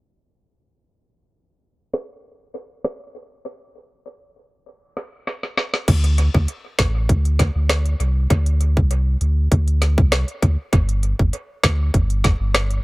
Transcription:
1.94 snare
2.85 cross-stick, snare
4.97 snare
5.27 snare
5.43 snare
5.57 snare
5.74 snare
5.88 D2, kick, closed hi-hat, crash
6.04 closed hi-hat
6.18 closed hi-hat
6.34 D2, kick
6.48 closed hi-hat
6.79 A1, kick, snare, closed hi-hat
7.09 D2, kick, closed hi-hat
7.25 closed hi-hat
7.39 kick, snare, closed hi-hat
7.56 D2
7.69 cross-stick, snare, closed hi-hat
7.86 closed hi-hat
8.00 C2, closed hi-hat
8.30 D2, kick, closed hi-hat
8.46 closed hi-hat
8.61 closed hi-hat
8.77 C2, kick
8.91 closed hi-hat
9.21 D2, closed hi-hat
9.52 D2, kick, closed hi-hat
9.68 closed hi-hat
9.82 snare, closed hi-hat
9.98 C2, kick
10.12 cross-stick, snare, closed hi-hat
10.28 closed hi-hat
10.43 D2, kick, closed hi-hat
10.73 G1, kick, closed hi-hat
10.89 closed hi-hat
11.03 closed hi-hat
11.19 G1, kick
11.33 closed hi-hat
11.64 D2, kick, snare, closed hi-hat
11.94 G1, kick, closed hi-hat
12.10 closed hi-hat
12.24 kick, snare, closed hi-hat
12.40 G1
12.55 cross-stick, snare, closed hi-hat
12.71 closed hi-hat

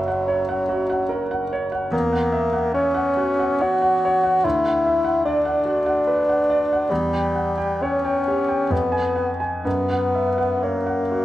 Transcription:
Already playing: F#1 F#3 E5 F#5
0.08 F#5
0.28 C#5
0.49 F#5
0.69 F#4
0.90 F#5
1.09 A#4
1.31 F#5
1.53 C#5
1.72 F#5
1.91 E2 A#3
2.13 F#5
2.32 E5
2.53 F#5
2.74 C#4 C#5
2.95 F#5
3.17 F#4
3.39 F#5
3.61 F#4 C#5
3.82 F#5
4.05 C#5
4.23 F#5
4.44 D2 E4
4.65 F#5
4.86 E5
5.05 F#5
5.25 D4 D5
5.45 F#5
5.65 F#4
5.86 F#5
6.07 B4
6.29 F#5
6.50 D5
6.73 F#5
6.91 E2 G3
7.13 G5
7.35 F#5
7.58 G5
7.83 C#4 C#5
8.05 G5
8.28 G4
8.48 G5
8.70 F2 B3
8.92 G#5
9.16 F#5
9.40 G#5
9.65 F#2 B3
9.90 F#5
10.15 E5
10.38 F#5
10.63 A#3 C#5
10.87 F#5
11.12 F#4

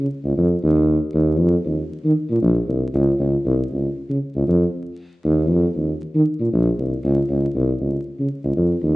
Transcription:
0.24 C#2
0.37 F2
0.63 D#2
1.14 D#2
1.40 F2
1.65 D#2
1.91 D#3
2.04 D#3
2.30 A#2
2.42 A#1
2.68 C2
2.94 C#2
3.19 C#2
3.45 C2
3.71 C#2
3.97 C#3
4.09 C#3
4.35 C#2
4.48 F2
5.24 D#2
5.50 F2
5.75 D#2
6.01 D#3
6.14 D#3
6.40 A#2
6.53 A#1
6.78 C2
7.04 C#2
7.29 C#2
7.55 C2
7.80 C#2
8.06 C#3
8.19 C#3
8.44 C#2
8.57 F2
8.83 D#2

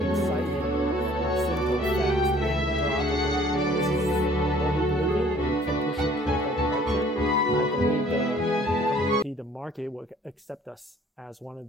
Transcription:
Already playing: A4 C#5
0.00 E2 G#3 C#4 F#4 C#5
0.30 F#3 G#4
0.61 D2 B3 D4 F#4 A4
0.91 E4 F#4 A4
1.21 F#4 A4 C#5
1.51 D5
1.80 C#2 A3 F#4 G4 A4 E5
1.95 F#5
2.10 G5
2.40 E4 A4 E5
2.69 G4 G#4
2.99 D2 A3 D4 F#4 A4 F#5
3.30 F#3
3.58 F#4 A4 B4 D5
4.03 A4
4.18 D4 F#4 A4
4.48 F#4
4.78 F#3 F#4 A4
5.07 G#4
5.37 D2 A3 D4 F#4 A4 B4
5.67 D2 A3 D4 F#4 B4 D5
5.97 D2 A3 D4 F#4 A4 B4 F#5
6.27 D2 A3 D4 F#4 B4 G#5
6.56 D2 A3 D4 F#4 B4 A5
6.72 B5
6.86 D2 A3 D4 F#4 B4 C#6
7.15 D2 A3 D4 F#4 G#4 B4 B5
7.45 D2 A3 D4 F#4 B4
7.76 E2 G#3 B3 E4 G#4 B4
8.07 E2 G#3 B3 E4 B4 E5
8.37 E2 G#3 B3 E4 B4 G#5
8.66 E2 G#3 B3 E4 B4 A5
8.95 F2 G#3 C#4 G#4 B4 B5
9.10 C#6

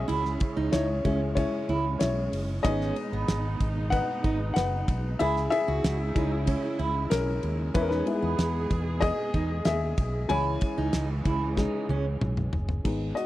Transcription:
Already playing: G#3 B3 C#4 E4 F#4 G#4 D#5 E5
0.08 C#2 C#3 E4, ride
0.25 snare
0.40 kick, ride
0.57 C#2 D#4
0.72 C#2 E4 C#5, snare, ride
1.05 C#2 G#3 C#4 E4, kick, ride
1.35 C#4 E4 C#5, kick, ride
1.69 C#2 E4, ride
1.99 B1 E4 C#5, snare, ride
2.32 F#1, open hi-hat, ride
2.63 G#1 B2 G#3 B3 C#4 D#4 G#4 D#5, kick, hi-hat pedal, ride
2.81 snare
2.96 ride
3.13 G#1 B3
3.28 G#1, snare, ride
3.60 G#1, kick, ride
3.90 B4 F#5, kick, ride
4.24 G#1 D#4, kick, ride
4.54 F#1 B4 F#5, snare, ride
4.88 B1, kick, ride
5.19 C#2 C#3 G#3 E4 G#4 E5, ride
5.36 snare
5.50 G#4 E5, ride
5.68 C#2 F#4
5.84 C#2, snare, ride
6.15 C#2 G#3 C#4 D#4 E4, kick, ride
6.47 C#4, kick, ride
6.79 C#2 E4, ride
7.10 B1 C#4 A#4, snare, ride
7.43 D#2, ride
7.74 E2 B2 C#4 E4 G#4 B4, kick, ride
7.81 A#4
7.89 D#4 B4, snare
8.06 G#3 B3 E4, ride
8.22 E2 B3
8.39 E2, snare, ride
8.70 E2, kick, ride
9.01 G#4 D#5, kick, ride
9.34 E2 D#4, kick, ride
9.65 D#2 G#4 E5, snare, ride
9.97 B1, kick, ride
10.28 C#2 C#3 E3 G#3 C#4 E4 C#5 G#5, ride
10.61 kick, ride
10.78 C#2 D#4
10.93 C#2, snare, ride
11.25 C#2 E4, kick, ride
11.56 G#3 C#4 D#4 G#4, kick, snare
11.89 C#2 C#4, high tom
12.21 B1, mid tom
12.37 mid tom
12.53 F#1, floor tom
12.69 floor tom
12.84 G#1 G#3 B3 D#4, kick, crash
13.15 F#4 D#5, closed hi-hat

